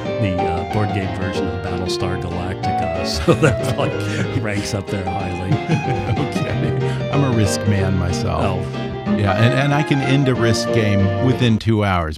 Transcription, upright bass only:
X:1
M:4/4
L:1/8
Q:"Swing" 1/4=187
K:Cm
V:1 name="Upright bass" clef=bass
=A,,,4 _A,,,4 | G,,,2 D,,2 C,,2 B,,,2 | =A,,,4 =B,,,2 A,,,2 | A,,,4 E,,4 |
D,,4 G,,,4 | C,,4 G,,,4 | C,,4 C,,4 | F,,2 D,,2 E,,2 F,,2 |
B,,2 A,, z G,,2 F,,2 |]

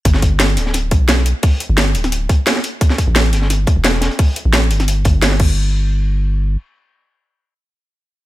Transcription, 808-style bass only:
X:1
M:4/4
L:1/16
Q:"Swing 16ths" 1/4=174
K:G
V:1 name="808-style bass" clef=bass
G,,,6 D,,,4 B,,,4- B,,, z | z3 G,,,3 D,,,4 z6 | z3 A,,,3 G,,,4 z E,,,4 z | z3 A,,,3 G,,,4 G,,,4 G,,,2- |
G,,,12 z4 | z16 |]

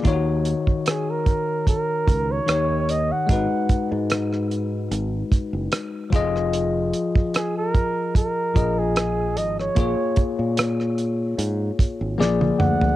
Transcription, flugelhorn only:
X:1
M:4/4
L:1/16
Q:"Swing 16ths" 1/4=74
K:Ebm
V:1 name="Flugelhorn"
z4 A B3 B3 d3 e g- | g3 z12 z | z4 A B3 B3 A3 e d- | d3 z8 z3 g2 |]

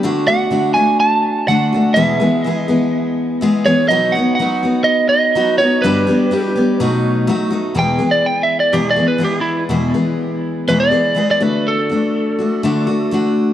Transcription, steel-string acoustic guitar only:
X:1
M:4/4
L:1/8
Q:1/4=124
K:Bmix
V:1 name="Steel-string acoustic guitar"
[=D,A,=DF] [A,DF] [D,A,DF] [A,DF]3 [D,A,DF] [A,DF] | [E,,B,,E,G,B,G] [E,G,B,G] [E,G,B,G] [E,G,B,G]3 [E,G,B,G] [E,G,B,G] | [B,,F,B,DF] [B,DF] [F,B,DF] [B,DF]3 [F,B,DF] [B,DF] | [=G,,=D,=G,B,=D=G] [G,B,DG] [G,B,DG] [G,B,DG] [B,,F,A,^DF]2 [F,A,DF] [A,DF] |
[K:Emix] [E,,B,,E,G,B,G] [E,G,B,G]3 [E,,B,,E,G,B,G] [E,G,B,G] [E,G,B,G]2 | [E,,B,,E,G,B,G] [E,G,B,G]3 [E,,B,,E,G,B,G] [E,G,B,G] [E,G,B,G] [D,A,DF]- | [D,A,DF] [A,DF]2 [A,DF] [D,A,DF] [A,DF] [D,A,DF]2 |]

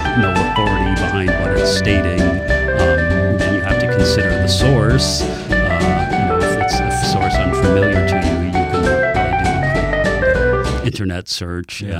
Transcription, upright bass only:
X:1
M:4/4
L:1/8
Q:"Swing" 1/4=198
K:G
V:1 name="Upright bass" clef=bass
B,,,2 G,,,2 A,,,2 _A,,,2 | G,,,2 G,,2 E,,2 D,,2 | C,,2 E,,2 F,,2 G,,2 | B,,2 E,,2 F,,2 ^C,,2 |
D,,2 B,,, z A,,, z F,,,2 | G,,,2 A,,,2 B,,,2 D,,2 | C,,2 G,,2 F,,2 E,,2 | D,,2 C,,2 A,,,2 F,,,2 |
G,,,2 A,,,2 B,,,2 C,, z |]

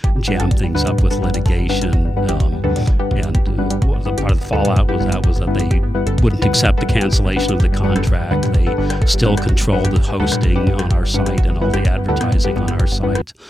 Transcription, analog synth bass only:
X:1
M:4/4
L:1/16
Q:1/4=127
K:G
V:1 name="Analog synth bass" clef=bass
G,,,3 G,,,3 D,, z G,,, z G,,,3 G,,,3 | G,,,3 G,,,3 D,, z G,,, z G,,,3 G,,,3 | G,,,3 G,,,3 D,, z G,,, z G,,,3 G,,,3 | G,,,3 G,,,3 D,, z G,,, z G,,,3 G,,,3 |
G,,,3 G,,,3 D,, z G,,, z G,,,3 G,,,3 | G,,,3 G,,,3 D,, z G,,, z G,,,3 G,,,3 | G,,,3 G,,,3 D,, z G,,, z G,,,3 G,,,3 |]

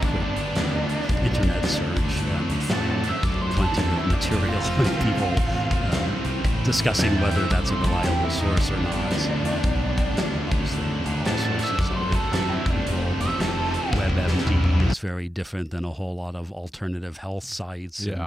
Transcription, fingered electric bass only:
X:1
M:4/4
L:1/8
Q:"Swing" 1/4=112
K:Ddor
V:1 name="Fingered electric bass" clef=bass
G,,, G,,, D,,2 B,,,2 D,, D,, | D,, D,, A,,2 ^F,,2 E,, =F,,, | F,,, F,,, C,,2 A,,,2 C,, C,, | A,,, A,,, E,,2 C,,2 E,, E,, |
G,,, G,,, D,,2 B,,,2 D,, D,, | D,, D,, A,,2 ^F,,2 F,, =F,,, | F,,, F,,, F,,,2 E,,,2 B,,, B,,, |]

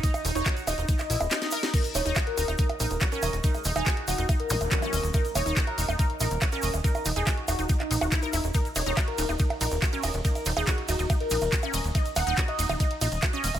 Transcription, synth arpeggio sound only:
X:1
M:4/4
L:1/16
Q:1/4=141
K:Ebm
V:1 name="Synth arpeggio sound"
E z E E G z E E E z _F z E E B E | E z E E G z E E E z E z G D e z | E z E E G z E E E z E z G D e z | E z E E G z E E E z E z G D e z |
E z E E G z E E E z E G _F B F z | E z E E G z E E E z E z G D e z | E z E E G z E E E z E z G D e z | E z E E G z E E E z E z G D e z |]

